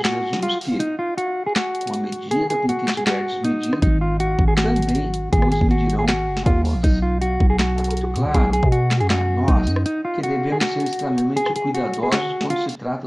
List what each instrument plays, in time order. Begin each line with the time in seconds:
0.04 clean electric guitar F#4, snare, clap, closed hi-hat
0.33 snare
0.42 clean electric guitar F4, closed hi-hat
0.61 open hi-hat
0.80 clean electric guitar D#4, closed hi-hat
0.99 clean electric guitar F4
1.18 clean electric guitar F#4, closed hi-hat
1.46 clean electric guitar G#4
1.56 clean electric guitar F#4, snare, clap, closed hi-hat
1.75 closed hi-hat
1.81 closed hi-hat
1.87 closed hi-hat
1.93 closed hi-hat
2.12 closed hi-hat
2.31 clean electric guitar G#4, closed hi-hat
2.50 clean electric guitar G#4, closed hi-hat
2.69 clean electric guitar F#4, closed hi-hat
2.88 snare, clap, closed hi-hat
2.97 clean electric guitar G#4, closed hi-hat
3.07 clean electric guitar F#4, snare, clap, closed hi-hat
3.44 clean electric guitar D#4, closed hi-hat
3.63 closed hi-hat
3.73 cross-stick
3.82 808-style bass G#1, clean electric guitar D#4, kick, closed hi-hat
4.01 clean electric guitar F4
4.20 clean electric guitar F#4, closed hi-hat
4.39 808-style bass G#1, kick
4.48 clean electric guitar G#4
4.57 clean electric guitar F#4, snare, clap, closed hi-hat
4.76 closed hi-hat
4.83 closed hi-hat
4.89 closed hi-hat
4.95 closed hi-hat
5.14 closed hi-hat
5.33 808-style bass G#1, clean electric guitar G#4, kick, closed hi-hat
5.42 cross-stick
5.52 clean electric guitar G#4, closed hi-hat
5.61 808-style bass G#1, kick
5.71 clean electric guitar F#4, closed hi-hat
5.89 closed hi-hat
5.99 clean electric guitar G#4
6.08 clean electric guitar F#4, snare, clap, closed hi-hat
6.27 808-style bass F#1
6.37 snare
6.46 808-style bass D#2, clean electric guitar F4, kick, closed hi-hat
6.65 open hi-hat
6.75 808-style bass A#1
6.84 808-style bass B1, clean electric guitar D#4, kick, closed hi-hat
7.02 clean electric guitar F4
7.21 clean electric guitar F#4, closed hi-hat
7.40 808-style bass B1, kick
7.50 clean electric guitar G#4
7.59 clean electric guitar F#4, snare, clap, closed hi-hat
7.78 closed hi-hat
7.84 closed hi-hat
7.91 closed hi-hat
7.97 closed hi-hat
8.16 808-style bass B2, closed hi-hat
8.25 808-style bass B1
8.35 808-style bass B1, clean electric guitar G#4, kick, closed hi-hat
8.53 clean electric guitar G#4, closed hi-hat
8.63 808-style bass B2, kick
8.72 clean electric guitar F#4, closed hi-hat
8.91 snare, clap, closed hi-hat
9.01 808-style bass F#2, clean electric guitar G#4, closed hi-hat
9.10 clean electric guitar F#4, snare, clap, closed hi-hat
9.48 808-style bass B1, clean electric guitar D#4, kick, closed hi-hat
9.67 808-style bass F#2, closed hi-hat
9.76 cross-stick
9.86 clean electric guitar D#4, closed hi-hat
10.05 clean electric guitar F4
10.23 clean electric guitar F#4, closed hi-hat
10.52 clean electric guitar G#4
10.61 clean electric guitar F#4, snare, clap, closed hi-hat
10.80 closed hi-hat
10.86 closed hi-hat
10.93 closed hi-hat
10.99 closed hi-hat
11.18 closed hi-hat
11.37 clean electric guitar G#4, closed hi-hat
11.46 cross-stick
11.56 clean electric guitar G#4, closed hi-hat
11.74 clean electric guitar F#4, closed hi-hat
11.93 closed hi-hat
12.03 clean electric guitar G#4
12.12 clean electric guitar F#4, snare, clap, closed hi-hat
12.41 snare
12.50 clean electric guitar F4, closed hi-hat
12.69 open hi-hat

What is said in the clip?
de Jesus que, com a medida com que tiverdes medido, também vos medirão a vós. É muito claro para nós que devemos ser extremamente cuidadosos quando se trata